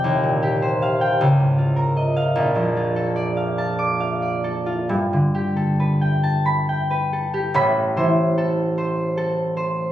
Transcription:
Already playing: G4 G5
0.04 D#2
0.23 A#2
0.42 G4
0.62 C5
0.82 F5
1.01 G5
1.21 C#2
1.40 G#2
1.58 F4
1.76 A#4
1.97 D#5
2.16 F5
2.36 A#1
2.55 F2
2.76 F4
2.96 A4
3.16 D5
3.37 F5
3.58 A5
3.79 D6
4.00 F5
4.22 D5
4.44 A4
4.66 F4
4.89 G2
5.13 D3
5.35 G4
5.56 A4
5.80 B4
6.01 G5
6.23 A5
6.46 B5
6.69 G5
6.91 B4
7.13 A4
7.34 G4
7.54 A1 A2 B5
7.97 E3 C5
8.38 A4
8.78 C5
9.17 A4
9.57 C5

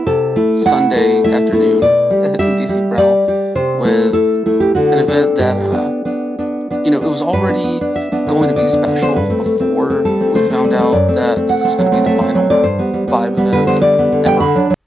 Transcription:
0.06 C3 A4
0.36 A3 E4
0.65 A3 E4 F#5
0.95 A3 E4
1.24 A3 E4 E5
1.52 A3 E4
1.82 B2 D5
2.10 G3 G4
2.39 G3 G4 E5
2.69 G3 G4
2.98 G3 G4 D5
3.28 G3 G4
3.55 C3 C5
3.85 A3 E4
4.13 A3 E4 A4
4.46 A3 E4
4.60 G4
4.75 D3 F#4
5.08 C4 D4 A4
5.39 G2 G4
5.72 B3 D4
6.05 B3 D4
6.39 B3 D4
6.71 B3 D4
7.01 B3 D4
7.33 G2 B4
7.49 B3 D4
7.64 B3
7.81 B3 D4
7.96 E5
8.12 B3 D4
8.27 D3
8.41 B3 D4
8.56 B3 D5
8.73 B3 D4
8.87 D3
9.02 B3 D4 C5
9.16 G2 B4
9.30 A3 C4
9.46 A3
9.60 A3 C4
9.90 A3 C4
10.05 G3 A4
10.20 A3 C4
10.35 A3 C5
10.50 A3 C4
10.64 G3
10.79 A3 C4
10.93 F#2 D5
11.08 A3 C4
11.22 A3
11.37 A3 C4
11.49 F#5
11.64 A3 C4
11.78 F#3
11.92 A3 C4
12.06 A3 E5
12.20 A3 C4
12.35 F#3
12.50 A3 C4 D5
12.64 G2 C5
12.79 G3 B3
12.94 G3
13.08 G3 B3
13.37 G3 B3
13.53 D3 B4
13.67 G3 B3 C5
13.81 G3 D5
13.99 G3 B3
14.12 D3
14.26 G3 B3 G5
14.40 D3 B5
14.55 F#3 D4
14.70 F#3

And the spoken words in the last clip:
Sunday afternoon in DC Brau with an event that, uh, you know, it was already going to be special before we found out that this is going to be the final Vibe event ever,